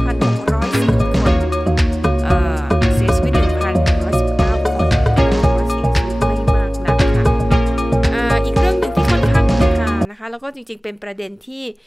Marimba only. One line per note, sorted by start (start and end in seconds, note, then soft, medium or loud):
1.26 1.63 F#4 medium
1.26 1.63 C#5 medium
1.26 1.63 F5 loud
1.66 1.77 F#4 medium
1.66 1.77 C#5 medium
1.66 1.77 F5 medium
2.04 2.17 F#4 medium
2.04 2.17 C#5 medium
2.04 2.17 F5 medium
2.30 2.43 F#4 medium
2.30 2.43 C#5 medium
2.30 2.43 F5 loud
2.70 2.81 F#4 medium
2.70 2.81 C#5 medium
2.70 2.81 F5 medium
3.08 3.21 F#4 medium
3.08 3.22 C#5 medium
3.08 3.22 F5 medium
3.34 3.71 F#4 medium
3.34 3.72 C#5 medium
3.34 3.72 F5 loud
3.75 3.86 F#4 medium
3.75 3.86 C#5 medium
3.75 3.86 F5 medium
4.13 4.26 F#4 medium
4.13 4.26 C#5 medium
4.13 4.26 F5 medium
4.39 4.52 F#4 loud
4.39 4.52 C#5 medium
4.39 4.52 F5 loud
4.79 4.90 F#4 medium
4.79 4.90 C#5 medium
4.79 4.90 F5 medium
5.17 5.30 A#4 medium
5.17 5.30 C#5 medium
5.17 5.30 G#5 medium
5.43 5.80 A#4 medium
5.43 5.80 C#5 medium
5.43 5.80 G#5 loud
5.83 5.94 A#4 medium
5.83 5.94 C#5 medium
5.83 5.95 G#5 medium
6.21 6.34 A#4 medium
6.21 6.35 C#5 medium
6.21 6.35 G#5 medium
6.47 6.61 A#4 loud
6.47 6.61 C#5 medium
6.47 6.61 G#5 loud
6.88 6.99 A#4 medium
6.88 6.99 C#5 medium
6.88 6.99 G#5 medium
7.26 7.39 A#4 medium
7.26 7.39 C#5 medium
7.26 7.39 G#5 medium
7.52 7.89 A#4 medium
7.52 7.89 C#5 medium
7.52 7.89 G#5 loud
7.92 8.03 A#4 medium
7.92 8.03 C#5 medium
7.92 8.03 G#5 medium
8.30 8.43 A#4 medium
8.30 8.43 C#5 medium
8.30 8.43 G#5 medium
8.56 8.69 A#4 loud
8.56 8.69 C#5 medium
8.56 8.70 G#5 loud
8.97 9.07 A#4 medium
8.97 9.07 C#5 medium
8.97 9.08 G#5 medium
9.34 9.47 A#4 medium
9.34 9.48 C#5 medium
9.34 9.48 G#5 medium
9.60 9.98 F#4 loud
9.60 9.98 C#5 medium
9.60 9.98 F5 loud
10.01 10.05 F#4 medium
10.01 10.05 C#5 medium
10.01 10.05 F5 medium